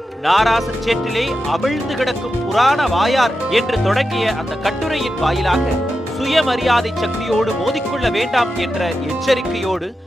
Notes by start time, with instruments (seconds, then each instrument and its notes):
0.38 upright bass F1, nylon-string guitar C3 D#3 G#3 C4 F4, high bongo, high conga, high timbale, long guiro, maracas
0.56 cuban tres C4, high bongo, high conga, high timbale
0.73 high bongo, high conga, high timbale, short guiro, maracas
0.91 upright bass C2, nylon-string guitar D#3 G#3 C4 F4, cuban tres D#4, high bongo, high conga, short guiro, maracas
1.09 muted nylon-string guitar stroke, high bongo, high conga, high timbale, long guiro, maracas
1.26 nylon-string guitar D#3 G#3 C4 F4, cuban tres F4, high conga, high timbale, maracas
1.45 upright bass A#1, nylon-string guitar G#3 C4 F4, high bongo, low bongo, high conga, high timbale, short guiro, maracas
1.62 cuban tres C#5, high bongo, high conga, short guiro, maracas
1.79 nylon-string guitar F3 G#3 C#4 F4, cuban tres C#4, high bongo, high conga, high timbale, long guiro, maracas
1.98 high bongo, high conga, high timbale
2.15 cuban tres F4, high bongo, high conga, short guiro, maracas
2.33 upright bass A#2, nylon-string guitar G#3 C#4 F4, high conga, high timbale, short guiro, maracas
2.51 cuban tres G#4, muted nylon-string guitar stroke, high bongo, high conga, high timbale, long guiro, maracas
2.69 nylon-string guitar G#3 C#4 F4, cuban tres C#4, high bongo, high conga, high timbale, maracas
2.87 upright bass F2, nylon-string guitar F3 G#3 C#4 F4, high bongo, low bongo, high conga, high timbale, short guiro, maracas
3.04 cuban tres D#4, high bongo, high conga, short guiro, maracas
3.22 nylon-string guitar C3 D#3 G#3 C4 F4, high bongo, high conga, high timbale, long guiro, maracas
3.40 cuban tres C4, high bongo, high conga, high timbale, maracas
3.58 high bongo, high conga, high timbale, short guiro, maracas
3.75 upright bass G#2, nylon-string guitar D#3 G#3 C4 F4, cuban tres D#4, high bongo, high conga, short guiro, maracas
3.93 muted nylon-string guitar stroke, high bongo, high timbale, long guiro, maracas
4.11 nylon-string guitar D#3 G#3 C4 F4, cuban tres F4, high conga, high timbale
4.28 upright bass A#1, nylon-string guitar D#3 G#3 C4 F4, high bongo, low bongo, high conga, high timbale, short guiro, maracas
4.47 cuban tres C#5, high bongo, high conga, short guiro, maracas
4.64 nylon-string guitar F3 G#3 C#4 F4, cuban tres C#4, high bongo, high timbale, long guiro, maracas
4.82 high bongo, high conga, high timbale, maracas
5.00 cuban tres F4, high bongo, high conga, short guiro, maracas
5.17 upright bass C#2, nylon-string guitar G#3 C#4 F4, high conga, high timbale, short guiro, maracas
5.35 cuban tres G#4, muted nylon-string guitar stroke, high bongo, high conga, high timbale, long guiro, maracas
5.53 nylon-string guitar G#3 C#4 F4, cuban tres C#4, high bongo, low timbale, maracas
5.71 upright bass F2, nylon-string guitar F3 G#3 C#4 F4, high bongo, low bongo, high conga, low timbale, short guiro, maracas
5.89 cuban tres D#4, high bongo, high conga, low timbale, short guiro, maracas
6.07 nylon-string guitar C3 D#3 G#3 C4 F4, high bongo, high conga, high timbale, long guiro, maracas
6.24 cuban tres C4, high bongo, high conga, high timbale, maracas
6.42 high bongo, high conga, high timbale, short guiro, maracas
6.60 upright bass F2, nylon-string guitar D#3 G#3 C4 F4, cuban tres D#4, high bongo, high conga, short guiro, maracas
6.78 muted nylon-string guitar stroke, high bongo, high conga, high timbale, long guiro, maracas
6.96 nylon-string guitar D#3 G#3 C4 F4, cuban tres F4, high conga, high timbale
7.14 upright bass A#1, nylon-string guitar D#3 G#3 C4 F4, high bongo, low bongo, high conga, high timbale, short guiro, maracas
7.32 cuban tres C#5, high bongo, high conga, short guiro, maracas
7.50 nylon-string guitar F3 G#3 C#4 F4, cuban tres C#4, high bongo, high conga, high timbale, long guiro, maracas
7.67 high bongo, high conga, high timbale, maracas
7.85 cuban tres F4, high bongo, high conga, short guiro, maracas
8.02 upright bass A#2, nylon-string guitar G#3 C#4 F4, high conga, high timbale, short guiro, maracas
8.20 cuban tres G#4, muted nylon-string guitar stroke, high bongo, high conga, high timbale, long guiro, maracas
8.38 nylon-string guitar G#3 C#4 F4, cuban tres C#4, high bongo, high conga, high timbale
8.56 upright bass F2, nylon-string guitar F3 G#3 C#4 F4, high bongo, low bongo, high conga, high timbale, low timbale, short guiro, maracas
8.74 cuban tres D#4, high bongo, high conga, short guiro, maracas
8.91 nylon-string guitar C3 D#3 G#3 C4 F4, high bongo, high conga, high timbale, long guiro, maracas
9.09 cuban tres C4, high bongo, high conga, high timbale, maracas
9.27 high bongo, high conga, high timbale, short guiro, maracas
9.44 upright bass F2, nylon-string guitar D#3 G#3 C4 F4, cuban tres D#4, high bongo, high conga, short guiro, maracas
9.62 muted nylon-string guitar stroke, high bongo, high conga, high timbale, long guiro, maracas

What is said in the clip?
நாராச சேற்றிலே அமிழ்ந்து கிடக்கும் புராண வாயார் என்று தொடங்கிய அந்த கட்டுரையின் வாயிலாக சுயமரியாதை சக்தியோடு மோதிக்கொள்ள வேண்டாம் என்ற எச்சரிக்கையோடு